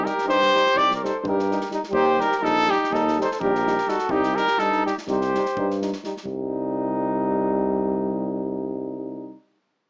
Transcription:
0.02 euphonium G3, trombone D#4, trumpet A#4, snare
0.07 flugelhorn G4
0.18 snare
0.25 tuba G2, euphonium G3, trombone D#4, flugelhorn G4, trumpet C5
0.30 snare
0.42 snare
0.53 euphonium G3, trombone D#4, snare
0.66 snare
0.74 tuba C2, euphonium G3, trombone D#4, trumpet D5, kick
0.78 flugelhorn G4, snare
0.91 flugelhorn A#4, snare
0.96 trumpet D5
1.02 euphonium G3, trombone D#4, flugelhorn A4, trumpet C5, snare
1.19 flugelhorn A4, trumpet C5
1.23 tuba G2, euphonium G3, trombone D#4, kick
1.28 flugelhorn G4, trumpet A#4
1.39 snare
1.50 euphonium G3, trombone D#4, snare
1.61 snare
1.70 euphonium G3, trombone D#4, snare
1.84 snare
1.90 tuba D#2, euphonium G3, trumpet C5, kick
1.94 trombone D#4, flugelhorn G4
2.17 euphonium G3, trumpet A#4, snare
2.22 trombone D#4, flugelhorn G4
2.32 snare
2.37 euphonium G3, flugelhorn G4, trumpet A#4
2.42 tuba A#1, flugelhorn D#4, trombone D#4, trumpet A4, snare
2.67 euphonium G3, trombone D#4, flugelhorn D#4, trumpet G4
2.72 snare
2.84 snare
2.90 tuba D#2, euphonium G3, flugelhorn D#4, trombone D#4, trumpet A4, kick
2.94 snare
3.08 snare
3.18 euphonium G3, trombone D#4, flugelhorn A4, snare
3.22 trumpet C5
3.31 flugelhorn A4, trumpet C5, snare
3.39 tuba A#1, euphonium G3, trombone D#4, flugelhorn G4, trumpet A#4, kick
3.55 snare
3.67 euphonium G3, trombone D#4, snare
3.78 snare
3.87 euphonium G3, trombone D#4, flugelhorn F#4, trumpet A4, snare
3.98 snare
4.09 tuba C2, euphonium G3, trombone D#4, flugelhorn D#4, trumpet G4, kick
4.23 snare
4.35 euphonium G3, trombone D#4, flugelhorn G4, trumpet A#4, snare
4.47 snare
4.58 tuba G2, euphonium G3, flugelhorn D#4, trombone D#4, trumpet A4, snare
4.72 snare
4.84 euphonium G3, trombone D#4, flugelhorn D#4, trumpet G4, snare
4.98 snare
5.07 tuba C2, euphonium G3, trombone D#4, flugelhorn G4, trumpet C5, kick, snare
5.21 snare
5.35 euphonium G3, trombone D#4, snare
5.45 snare
5.57 tuba G2, euphonium G3, trombone D#4, kick
5.70 snare
5.81 euphonium G3, trombone D#4, snare
5.92 snare
6.04 euphonium G3, trombone D#4, snare
6.17 snare
6.25 tuba C2, euphonium G3, trombone D#4, kick

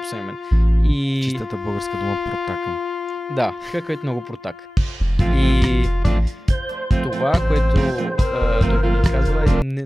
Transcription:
Already playing: tenor saxophone F4
0.51 sub bass A1
1.35 tenor saxophone F4
4.77 kick, crash
5.00 sub bass F1
5.19 sub bass A1, clean electric guitar F3 A3 C4 F4, tenor saxophone F4, kick, closed hi-hat
5.42 clean electric guitar F3 A3 C4 F4
5.62 sub bass A1, kick, cross-stick, closed hi-hat
5.84 sub bass F1, closed hi-hat
6.05 sub bass A1, clean electric guitar F3 A3 C4 F4, tenor saxophone D4, kick, closed hi-hat
6.27 closed hi-hat
6.48 tonewheel organ C5, kick, closed hi-hat
6.91 clean electric guitar F3 A3 C4 F4, kick, closed hi-hat
7.12 clean electric guitar F3 A3 C4 F4, closed hi-hat
7.33 sub bass A1, tenor saxophone C4, kick, cross-stick, closed hi-hat
7.56 closed hi-hat
7.76 clean electric guitar F3 A3 C4 F4, kick, open hi-hat
7.98 clean electric guitar F3 A3 C4 F4, closed hi-hat
8.18 tenor saxophone C4, tonewheel organ A#4, kick, closed hi-hat
8.41 sub bass F1
8.61 sub bass G1, clean electric guitar F3 A3 C4 F4, kick, closed hi-hat
8.83 clean electric guitar F3 A3 C4 F4, tenor saxophone F4
9.04 sub bass A1, kick, cross-stick, closed hi-hat
9.25 sub bass F1, closed hi-hat
9.46 sub bass E1, clean electric guitar F3 A3 C4 F4, tenor saxophone D4, kick, closed hi-hat

